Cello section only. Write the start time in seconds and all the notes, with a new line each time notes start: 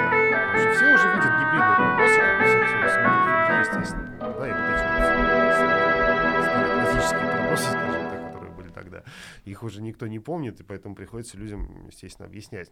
Already playing: E2
0.54 E2
1.15 E2
1.78 E2
2.40 B2
3.04 E2
3.73 E2
4.46 E2